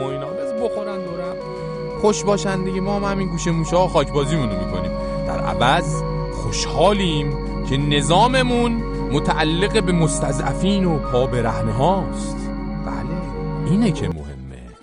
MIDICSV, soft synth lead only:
0, 0, Header, 1, 2, 480
1, 0, Start_track
1, 0, Tempo, 1132075
1, 1797, Time_signature, 4, 2, 24, 8
1, 5985, End_track
2, 0, Start_track
2, 0, Title_t, "Soft synth lead"
2, 0, Program_c, 0, 80
2, 0, Note_on_c, 0, 75, 121
2, 116, Note_on_c, 0, 73, 110
2, 122, Note_off_c, 0, 75, 0
2, 594, Note_on_c, 0, 71, 96
2, 600, Note_off_c, 0, 73, 0
2, 833, Note_on_c, 0, 70, 93
2, 839, Note_off_c, 0, 71, 0
2, 1315, Note_off_c, 0, 70, 0
2, 1797, Note_on_c, 0, 75, 112
2, 2030, Note_on_c, 0, 73, 104
2, 2036, Note_off_c, 0, 75, 0
2, 2516, Note_on_c, 0, 71, 94
2, 2522, Note_off_c, 0, 73, 0
2, 2761, Note_on_c, 0, 70, 86
2, 2768, Note_off_c, 0, 71, 0
2, 3239, Note_off_c, 0, 70, 0
2, 3717, Note_on_c, 0, 70, 94
2, 4079, Note_on_c, 0, 73, 91
2, 4086, Note_off_c, 0, 70, 0
2, 4198, Note_on_c, 0, 75, 108
2, 4205, Note_off_c, 0, 73, 0
2, 4436, Note_on_c, 0, 73, 103
2, 4442, Note_off_c, 0, 75, 0
2, 5396, Note_off_c, 0, 73, 0
2, 5647, Note_on_c, 0, 70, 103
2, 5846, Note_on_c, 0, 71, 79
2, 5852, Note_off_c, 0, 70, 0
2, 5883, Note_on_c, 0, 70, 78
2, 5890, Note_off_c, 0, 71, 0
2, 5924, Note_on_c, 0, 68, 78
2, 5930, Note_off_c, 0, 70, 0
2, 5963, Note_on_c, 0, 70, 81
2, 5969, Note_off_c, 0, 68, 0
2, 5985, Note_off_c, 0, 70, 0
2, 5985, End_track
0, 0, End_of_file